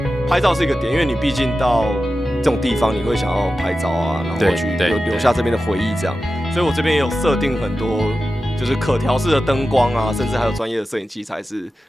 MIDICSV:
0, 0, Header, 1, 6, 480
1, 0, Start_track
1, 0, Tempo, 882353
1, 29, Time_signature, 4, 2, 24, 8
1, 5758, End_track
2, 0, Start_track
2, 0, Title_t, "Synth bell"
2, 0, Program_c, 0, 98
2, 1949, Note_on_c, 0, 80, 43
2, 3279, Note_off_c, 0, 80, 0
2, 5758, End_track
3, 0, Start_track
3, 0, Title_t, "Electric slide guitar"
3, 0, Program_c, 1, 29
3, 27, Note_on_c, 1, 71, 96
3, 272, Note_on_c, 1, 73, 80
3, 275, Note_off_c, 1, 71, 0
3, 747, Note_off_c, 1, 73, 0
3, 749, Note_on_c, 1, 75, 85
3, 993, Note_on_c, 1, 71, 82
3, 996, Note_off_c, 1, 75, 0
3, 1449, Note_off_c, 1, 71, 0
3, 1475, Note_on_c, 1, 68, 66
3, 1714, Note_on_c, 1, 78, 84
3, 1719, Note_off_c, 1, 68, 0
3, 1957, Note_on_c, 1, 76, 98
3, 1959, Note_off_c, 1, 78, 0
3, 2432, Note_off_c, 1, 76, 0
3, 2434, Note_on_c, 1, 75, 85
3, 2665, Note_off_c, 1, 75, 0
3, 2671, Note_on_c, 1, 75, 81
3, 3146, Note_off_c, 1, 75, 0
3, 3149, Note_on_c, 1, 76, 69
3, 3871, Note_on_c, 1, 71, 84
3, 3890, Note_off_c, 1, 76, 0
3, 5288, Note_off_c, 1, 71, 0
3, 5758, End_track
4, 0, Start_track
4, 0, Title_t, "Clean electric guitar"
4, 0, Program_c, 2, 27
4, 0, Note_on_c, 2, 61, 50
4, 0, Note_on_c, 2, 63, 55
4, 0, Note_on_c, 2, 68, 56
4, 30, Note_on_c, 2, 47, 70
4, 77, Note_off_c, 2, 68, 0
4, 146, Note_off_c, 2, 63, 0
4, 148, Note_on_c, 2, 63, 50
4, 165, Note_off_c, 2, 61, 0
4, 270, Note_on_c, 2, 61, 55
4, 382, Note_off_c, 2, 63, 0
4, 389, Note_on_c, 2, 63, 54
4, 507, Note_on_c, 2, 71, 54
4, 621, Note_off_c, 2, 63, 0
4, 628, Note_on_c, 2, 63, 47
4, 743, Note_off_c, 2, 71, 0
4, 745, Note_on_c, 2, 71, 58
4, 859, Note_off_c, 2, 61, 0
4, 866, Note_on_c, 2, 61, 49
4, 979, Note_off_c, 2, 47, 0
4, 985, Note_on_c, 2, 47, 63
4, 1099, Note_off_c, 2, 63, 0
4, 1105, Note_on_c, 2, 63, 49
4, 1220, Note_off_c, 2, 61, 0
4, 1226, Note_on_c, 2, 61, 53
4, 1340, Note_off_c, 2, 63, 0
4, 1346, Note_on_c, 2, 63, 46
4, 1463, Note_off_c, 2, 71, 0
4, 1465, Note_on_c, 2, 71, 55
4, 1581, Note_off_c, 2, 63, 0
4, 1587, Note_on_c, 2, 63, 60
4, 1707, Note_off_c, 2, 71, 0
4, 1710, Note_on_c, 2, 71, 52
4, 1821, Note_off_c, 2, 61, 0
4, 1827, Note_on_c, 2, 61, 54
4, 1947, Note_on_c, 2, 52, 69
4, 1995, Note_off_c, 2, 47, 0
4, 1996, Note_off_c, 2, 61, 0
4, 1996, Note_off_c, 2, 63, 0
4, 2068, Note_on_c, 2, 64, 49
4, 2188, Note_on_c, 2, 59, 52
4, 2303, Note_off_c, 2, 64, 0
4, 2309, Note_on_c, 2, 64, 62
4, 2427, Note_off_c, 2, 71, 0
4, 2429, Note_on_c, 2, 68, 58
4, 2543, Note_off_c, 2, 64, 0
4, 2549, Note_on_c, 2, 64, 46
4, 2664, Note_off_c, 2, 68, 0
4, 2666, Note_on_c, 2, 68, 60
4, 2785, Note_off_c, 2, 59, 0
4, 2787, Note_on_c, 2, 59, 54
4, 2900, Note_off_c, 2, 52, 0
4, 2907, Note_on_c, 2, 52, 69
4, 3023, Note_off_c, 2, 64, 0
4, 3029, Note_on_c, 2, 64, 49
4, 3144, Note_off_c, 2, 59, 0
4, 3146, Note_on_c, 2, 59, 51
4, 3261, Note_off_c, 2, 64, 0
4, 3267, Note_on_c, 2, 64, 51
4, 3385, Note_off_c, 2, 68, 0
4, 3387, Note_on_c, 2, 68, 60
4, 3500, Note_off_c, 2, 64, 0
4, 3506, Note_on_c, 2, 64, 60
4, 3626, Note_off_c, 2, 68, 0
4, 3628, Note_on_c, 2, 68, 60
4, 3745, Note_off_c, 2, 59, 0
4, 3748, Note_on_c, 2, 59, 50
4, 3867, Note_on_c, 2, 44, 75
4, 3916, Note_off_c, 2, 52, 0
4, 3916, Note_off_c, 2, 64, 0
4, 3989, Note_on_c, 2, 63, 51
4, 4108, Note_off_c, 2, 59, 0
4, 4110, Note_on_c, 2, 59, 57
4, 4226, Note_off_c, 2, 63, 0
4, 4229, Note_on_c, 2, 63, 52
4, 4346, Note_off_c, 2, 68, 0
4, 4348, Note_on_c, 2, 68, 53
4, 4465, Note_off_c, 2, 63, 0
4, 4467, Note_on_c, 2, 63, 57
4, 4579, Note_off_c, 2, 68, 0
4, 4586, Note_on_c, 2, 68, 62
4, 4704, Note_off_c, 2, 59, 0
4, 4706, Note_on_c, 2, 59, 54
4, 4821, Note_off_c, 2, 44, 0
4, 4828, Note_on_c, 2, 44, 71
4, 4947, Note_off_c, 2, 63, 0
4, 4949, Note_on_c, 2, 63, 53
4, 5067, Note_off_c, 2, 59, 0
4, 5069, Note_on_c, 2, 59, 52
4, 5187, Note_off_c, 2, 63, 0
4, 5189, Note_on_c, 2, 63, 42
4, 5305, Note_off_c, 2, 68, 0
4, 5312, Note_on_c, 2, 68, 60
4, 5430, Note_off_c, 2, 63, 0
4, 5432, Note_on_c, 2, 63, 55
4, 5544, Note_off_c, 2, 68, 0
4, 5550, Note_on_c, 2, 68, 57
4, 5670, Note_off_c, 2, 59, 0
4, 5672, Note_on_c, 2, 59, 50
4, 5758, Note_off_c, 2, 44, 0
4, 5758, Note_off_c, 2, 59, 0
4, 5758, Note_off_c, 2, 63, 0
4, 5758, Note_off_c, 2, 68, 0
4, 5758, End_track
5, 0, Start_track
5, 0, Title_t, "Ambient pad"
5, 0, Program_c, 3, 92
5, 0, Note_on_c, 3, 49, 84
5, 28, Note_on_c, 3, 61, 77
5, 29, Note_on_c, 3, 66, 96
5, 30, Note_on_c, 3, 59, 75
5, 1927, Note_off_c, 3, 49, 0
5, 1929, Note_off_c, 3, 61, 0
5, 1930, Note_off_c, 3, 66, 0
5, 1944, Note_on_c, 3, 52, 80
5, 1946, Note_on_c, 3, 66, 88
5, 1947, Note_on_c, 3, 56, 73
5, 2898, Note_off_c, 3, 66, 0
5, 2906, Note_on_c, 3, 64, 86
5, 3847, Note_off_c, 3, 52, 0
5, 3858, Note_off_c, 3, 64, 0
5, 3868, Note_on_c, 3, 51, 80
5, 3871, Note_on_c, 3, 66, 93
5, 5758, Note_off_c, 3, 51, 0
5, 5758, Note_off_c, 3, 56, 0
5, 5758, Note_off_c, 3, 59, 0
5, 5758, Note_off_c, 3, 66, 0
5, 5758, End_track
6, 0, Start_track
6, 0, Title_t, "Fingered electric bass"
6, 0, Program_c, 4, 33
6, 26, Note_on_c, 4, 35, 90
6, 450, Note_off_c, 4, 35, 0
6, 504, Note_on_c, 4, 35, 84
6, 717, Note_off_c, 4, 35, 0
6, 745, Note_on_c, 4, 35, 72
6, 958, Note_off_c, 4, 35, 0
6, 986, Note_on_c, 4, 35, 92
6, 1226, Note_off_c, 4, 35, 0
6, 1226, Note_on_c, 4, 37, 77
6, 1438, Note_off_c, 4, 37, 0
6, 1469, Note_on_c, 4, 35, 84
6, 1680, Note_off_c, 4, 35, 0
6, 1708, Note_on_c, 4, 35, 90
6, 1920, Note_off_c, 4, 35, 0
6, 1949, Note_on_c, 4, 40, 93
6, 2371, Note_off_c, 4, 40, 0
6, 2431, Note_on_c, 4, 40, 88
6, 2641, Note_off_c, 4, 40, 0
6, 2669, Note_on_c, 4, 40, 70
6, 2880, Note_off_c, 4, 40, 0
6, 2911, Note_on_c, 4, 40, 86
6, 3121, Note_off_c, 4, 40, 0
6, 3152, Note_on_c, 4, 42, 76
6, 3362, Note_off_c, 4, 42, 0
6, 3390, Note_on_c, 4, 40, 86
6, 3601, Note_off_c, 4, 40, 0
6, 3634, Note_on_c, 4, 40, 81
6, 3843, Note_off_c, 4, 40, 0
6, 3873, Note_on_c, 4, 32, 85
6, 4293, Note_off_c, 4, 32, 0
6, 4350, Note_on_c, 4, 32, 80
6, 4561, Note_off_c, 4, 32, 0
6, 4590, Note_on_c, 4, 32, 74
6, 4801, Note_off_c, 4, 32, 0
6, 4830, Note_on_c, 4, 32, 89
6, 5041, Note_off_c, 4, 32, 0
6, 5068, Note_on_c, 4, 33, 70
6, 5279, Note_off_c, 4, 33, 0
6, 5310, Note_on_c, 4, 32, 75
6, 5521, Note_off_c, 4, 32, 0
6, 5549, Note_on_c, 4, 32, 78
6, 5758, Note_off_c, 4, 32, 0
6, 5758, End_track
0, 0, End_of_file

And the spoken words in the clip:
拍照是一个点，因为你毕竟到这种地方，你会想要拍照啊，然后去留留下这边的回忆，这样。所以我这边也有设定很多。就是可调式的灯光啊，甚至还有专业的摄影器材，是